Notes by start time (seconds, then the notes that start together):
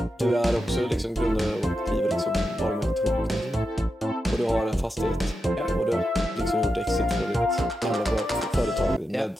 0.20 A#2 C4 F4 A#4, closed hi-hat
0.44 A#1, snare, closed hi-hat
0.56 mid tom
0.68 A#1 C4 F4 A#4, closed hi-hat, mid tom
0.92 F1, kick, closed hi-hat
1.16 F1 E4 F4 A4, closed hi-hat
1.27 F1
1.39 F1, snare, closed hi-hat
1.63 F2 E4 F4 A4 C5, kick, closed hi-hat
1.75 E4 F4 A4
1.87 F1, closed hi-hat
2.11 F2 E4 F4 A4 E5, closed hi-hat
2.35 F1, snare, closed hi-hat
2.58 F1 E4 F4 A4 D5, closed hi-hat
2.82 A1 C5, kick, closed hi-hat
3.06 A1 C4 E4 A4, closed hi-hat
3.18 A1
3.30 A1, snare, closed hi-hat
3.54 A2 C4 E4 A4, kick, closed hi-hat
3.66 C4 E4 A4
3.78 A1, kick, closed hi-hat
4.01 A2 C4 E4 A4, closed hi-hat
4.25 A1, snare, closed hi-hat
4.49 A1 C4 E4 A4, closed hi-hat
4.73 F1, kick, closed hi-hat
4.97 F1 E4 F4 A4, closed hi-hat
5.09 F1
5.20 F1, snare, closed hi-hat
5.44 F2 E4 F4 A4 C5, kick, closed hi-hat
5.56 E4 F4 A4
5.68 F1, closed hi-hat
5.92 F2 E4 F4 A4 E5, closed hi-hat
6.15 F1, snare, closed hi-hat
6.39 F1 E4 F4 A4 F5, closed hi-hat
6.63 A#1, kick, closed hi-hat
6.87 A#1 C4 F4 A#4, closed hi-hat
6.99 A#1
7.11 A#1, snare, closed hi-hat
7.34 A#2 C4 F4 A#4, kick, closed hi-hat
7.47 C4 F4 A4
7.58 A#1, kick, clap, closed hi-hat
7.70 clap
7.82 A#2 C4 F4 G4, clap, closed hi-hat
7.94 clap
8.06 A#1 D5, clap, closed hi-hat
8.18 clap
8.30 A#1 C4 F4 A#4, clap, closed hi-hat
8.42 clap
8.54 F1 C3 F3 A3 C4 F4 E5, kick, closed hi-hat, crash
8.77 F1 E4 F4 A4, closed hi-hat
8.89 F1